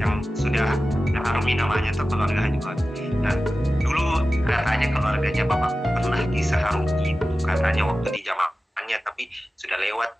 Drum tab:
SH |xx-xxx-xxx-xxx-x|xx-xxx-xxx-xxx-x|xx-xxx-xxx-xxx-x|
CL |------x--x------|------x--x-----x|------x--x------|
SD |----r-----r-----|----r-----r-----|----r-----r-----|
BD |o-----o---o-----|o--o--o---o--o--|o-----o---o-----|